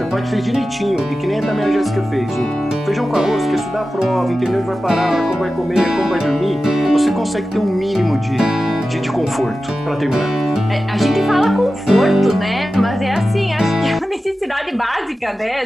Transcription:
0.11 0.52 B2 medium
0.54 0.95 C#3 medium
0.98 1.40 D3 medium
1.42 1.62 D3 medium
1.42 1.62 A3 medium
1.42 1.63 D4 medium
1.42 1.61 F#4 medium
1.62 1.84 D4 soft
1.62 1.83 F#4 medium
1.85 2.68 A2 medium
2.28 2.69 D3 medium
2.28 2.70 A3 medium
2.28 2.70 D4 medium
2.28 2.70 F#4 medium
2.71 3.13 D3 medium
3.14 3.56 D3 medium
3.14 3.56 A3 medium
3.14 3.57 D4 medium
3.14 3.57 F#4 medium
3.58 4.00 C#3 medium
4.02 4.43 B2 medium
4.46 5.29 A2 medium
4.88 5.10 E3 medium
4.88 5.10 A3 medium
4.88 5.10 C#4 medium
4.88 5.09 E4 medium
5.11 5.33 C#4 medium
5.11 5.32 E4 medium
5.32 6.16 E2 medium
5.76 6.18 E3 medium
5.76 6.18 A3 medium
5.76 6.18 C#4 medium
5.76 6.18 E4 medium
6.20 6.63 D3 medium
6.64 6.85 D3 medium
6.64 6.85 A3 medium
6.64 6.85 D4 medium
6.64 6.84 F#4 medium
6.85 7.07 D4 medium
6.85 7.06 F#4 medium
7.07 7.49 F#2 medium
7.52 7.93 G2 medium
7.95 8.77 A2 medium
8.38 8.79 E3 medium
8.38 8.80 A3 medium
8.38 8.80 C#4 medium
8.38 8.80 E4 medium
8.82 9.23 B2 medium
9.27 9.67 C#3 medium
9.68 10.10 D3 medium
10.11 10.53 D3 medium
10.11 10.54 A3 medium
10.11 10.54 D4 medium
10.11 10.54 F#4 medium
10.56 11.38 A2 medium
10.99 11.41 D3 medium
10.99 11.41 A3 medium
10.99 11.41 D4 medium
10.99 11.41 F#4 medium
11.43 12.26 G2 medium
11.87 12.28 D3 medium
11.87 12.28 G3 medium
11.87 12.28 B3 medium
11.87 12.28 G4 medium
12.30 12.71 F#2 medium
12.74 13.15 G2 medium
13.16 13.99 A2 medium
13.59 13.99 E3 medium
13.59 13.99 A3 medium
13.59 13.99 C#4 medium
13.59 13.99 E4 medium

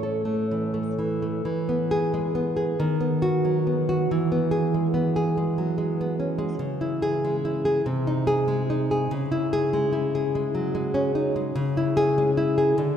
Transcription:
0.00 1.41 A2 medium
0.00 0.25 E3 soft
0.00 0.24 A3 soft
0.00 0.73 C#4 soft
0.00 1.47 A4 soft
0.00 0.16 C#5 medium
0.25 0.73 A3 soft
0.51 0.97 E3 soft
0.74 1.21 A3 soft
0.99 1.44 E3 soft
1.22 1.46 A3 soft
1.45 2.75 E3 medium
1.69 2.34 B3 medium
1.91 2.26 G#4 medium
2.14 2.80 G#3 medium
2.35 2.79 B3 medium
2.57 2.79 G#4 medium
2.80 4.06 D#3 medium
3.01 3.66 B3 medium
3.22 3.58 F#4 medium
3.45 4.10 F#3 medium
3.67 4.10 B3 soft
3.89 4.10 F#4 medium
4.11 6.58 E3 medium
4.32 4.93 B3 medium
4.51 4.86 G#4 medium
4.74 5.36 G#3 medium
4.94 5.99 B3 medium
5.16 6.40 G#4 medium
5.37 5.77 G#3 medium
5.58 6.61 F#3 medium
5.78 6.37 G#3 medium
6.01 6.19 B3 medium
6.20 6.61 C#4 soft
6.38 6.60 G#3 medium
6.59 7.80 C#3 medium
6.81 7.44 E4 medium
7.02 7.35 G#4 medium
7.25 7.85 G#3 medium
7.45 7.85 E4 medium
7.65 7.85 G#4 medium
7.86 9.08 C3 medium
8.07 8.69 D#4 medium
8.27 8.61 G#4 medium
8.48 9.11 G#3 medium
8.70 9.12 D#4 medium
8.91 9.12 G#4 medium
9.11 11.52 C#3 medium
9.32 9.91 E4 medium
9.53 9.85 G#4 loud
9.73 10.34 G#3 medium
9.93 10.94 E4 medium
10.15 11.37 G#4 medium
10.35 10.74 G#3 medium
10.55 11.57 F#3 medium
10.75 11.35 G#3 medium
10.94 11.15 C#4 medium
11.15 11.56 D#4 medium
11.36 11.56 G#3 medium
11.55 12.76 C#3 medium
11.77 12.36 E4 medium
11.97 12.30 G#4 loud
12.18 12.80 G#3 medium
12.37 12.79 E4 medium
12.58 12.79 G#4 medium
12.78 12.96 D3 medium

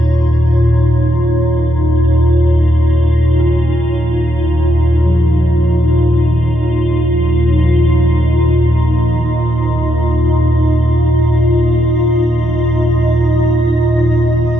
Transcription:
0.00 14.60 D#2 medium
0.00 14.60 A#2 medium
0.00 14.60 D#4 medium
0.00 14.60 F4 medium
0.00 7.64 C#5 medium
3.40 9.71 F4 medium
5.06 11.37 F3 medium
7.30 14.60 D#5 medium

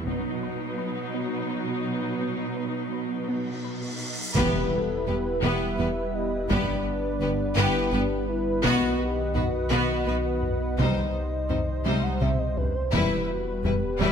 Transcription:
0.07 4.12 B2 medium
0.07 4.12 F#3 medium
0.07 4.37 F#3 medium
0.07 0.29 B3 medium
0.07 4.32 B3 medium
0.07 4.12 D#4 medium
0.07 4.36 D#4 medium
0.07 4.32 B4 medium
0.07 taiko medium
0.43 0.65 B4 soft
0.78 1.00 B4 medium
1.14 1.36 B3 medium
1.51 1.72 B4 soft
2.21 2.43 B3 medium
2.21 cymbal swell soft
2.57 2.78 B4 soft
2.93 3.14 B4 soft
3.28 3.50 B3 medium
3.64 3.86 B4 soft
4.34 4.69 E1 medium
4.34 6.51 E1 medium
4.34 4.69 E2 medium
4.34 4.57 E3 medium
4.34 8.61 G3 medium
4.34 4.69 B3 medium
4.34 10.75 B3 medium
4.34 6.47 E4 medium
4.34 4.69 G4 medium
4.34 4.68 B4 medium
4.34 5.44 B4 loud
4.34 10.75 B4 medium
4.34 taiko medium
4.34 impact medium
4.72 5.08 A4 medium
5.07 5.16 E1 soft
5.07 5.16 E2 soft
5.07 5.29 G3 medium
5.07 5.15 B3 soft
5.07 6.50 G4 medium
5.07 5.16 G4 soft
5.07 5.15 B4 soft
5.42 5.51 E1 medium
5.42 5.51 E2 medium
5.42 5.64 E3 medium
5.42 5.76 B3 medium
5.42 5.77 G4 medium
5.42 5.76 B4 medium
5.42 6.16 E5 loud
5.78 5.87 E1 soft
5.78 5.87 E2 soft
5.78 5.87 B3 medium
5.78 6.00 E4 medium
5.78 5.88 G4 soft
5.78 5.86 B4 medium
6.15 6.50 D#5 medium
6.49 8.66 G1 medium
6.49 6.58 G1 medium
6.49 6.57 G2 medium
6.49 6.72 G3 medium
6.49 6.83 B3 medium
6.49 7.55 D4 medium
6.49 8.65 D4 medium
6.49 6.84 G4 medium
6.49 6.83 B4 medium
6.49 7.56 D5 loud
6.49 taiko medium
7.21 7.29 G1 medium
7.21 7.29 G2 medium
7.21 7.43 B3 medium
7.21 7.30 B3 medium
7.21 7.30 G4 medium
7.21 7.29 B4 medium
7.56 7.65 G1 medium
7.56 7.65 G2 medium
7.56 7.79 G3 medium
7.56 7.91 B3 medium
7.56 7.94 E4 medium
7.56 7.90 G4 medium
7.56 7.90 B4 medium
7.56 8.63 B4 loud
7.92 8.01 G1 medium
7.92 8.01 G2 medium
7.92 8.02 B3 medium
7.92 8.29 D4 medium
7.92 8.14 G4 medium
7.92 8.01 G4 medium
7.92 8.00 B4 medium
8.29 8.64 E4 medium
8.62 10.80 B1 medium
8.62 8.72 B1 medium
8.62 8.72 B2 medium
8.62 10.79 D#3 medium
8.62 8.85 B3 medium
8.62 8.98 B3 medium
8.62 9.00 F#4 medium
8.62 8.98 F#4 medium
8.62 8.97 B4 medium
8.62 10.75 D#5 loud
8.62 10.79 F#5 medium
8.62 taiko loud
8.99 9.36 G4 medium
9.35 9.43 B1 medium
9.35 9.43 B2 medium
9.35 9.43 B3 medium
9.35 9.57 D#4 medium
9.35 9.44 F#4 medium
9.35 10.79 F#4 medium
9.35 9.43 B4 medium
9.35 taiko low-mid medium
9.70 9.79 B1 medium
9.70 9.80 B2 medium
9.70 10.04 B3 medium
9.70 9.93 B3 medium
9.70 10.05 F#4 medium
9.70 10.04 B4 medium
10.07 10.15 B1 medium
10.07 10.16 B2 medium
10.07 10.15 B3 medium
10.07 10.15 F#4 medium
10.07 10.15 B4 medium
10.07 10.29 B4 medium
10.42 taiko low-mid soft
10.78 12.94 C2 medium
10.78 10.86 C2 medium
10.78 10.86 C3 medium
10.78 11.00 C3 medium
10.78 14.11 G3 medium
10.78 11.12 G3 medium
10.78 11.12 D#4 medium
10.78 12.37 D#4 medium
10.78 12.93 C5 medium
10.78 11.12 C5 medium
10.78 11.87 D#5 loud
10.78 taiko medium
11.49 11.58 C2 soft
11.49 11.58 C3 soft
11.49 11.72 D#3 medium
11.49 11.57 G3 soft
11.49 11.58 D#4 soft
11.49 11.58 C5 soft
11.49 taiko low-mid medium
11.85 11.94 C2 medium
11.85 11.94 C3 medium
11.85 12.08 C3 medium
11.85 12.19 G3 medium
11.85 12.19 D#4 medium
11.85 12.19 C5 medium
11.85 12.04 E5 loud
11.85 taiko high medium
12.03 12.20 F#5 medium
12.20 12.30 C2 soft
12.20 12.29 C3 soft
12.20 12.29 G3 soft
12.20 12.43 C4 medium
12.20 12.29 D#4 soft
12.20 12.28 C5 soft
12.20 12.40 E5 medium
12.20 taiko mid medium
12.39 12.58 D#5 medium
12.57 12.77 B4 medium
12.57 taiko low medium
12.75 12.94 C5 medium
12.92 14.11 E1 medium
12.92 13.01 E1 medium
12.92 13.00 E2 medium
12.92 13.15 E3 medium
12.92 13.26 G3 medium
12.92 14.11 B3 medium
12.92 13.26 E4 medium
12.92 13.27 E4 medium
12.92 13.99 B4 loud
12.92 13.26 B4 medium
12.92 14.11 B4 medium
12.92 taiko loud
13.30 13.65 F#4 medium
13.64 13.73 E1 soft
13.64 13.72 E2 medium
13.64 13.72 G3 soft
13.64 13.86 G3 medium
13.64 13.73 E4 medium
13.64 14.11 G4 medium
13.64 13.72 B4 medium
13.64 taiko low-mid medium
13.99 14.08 E1 medium
13.99 14.08 E2 medium
13.99 14.11 E3 medium
13.99 14.11 G3 medium
13.99 14.11 E4 medium
13.99 14.11 B4 medium
13.99 14.11 E5 loud

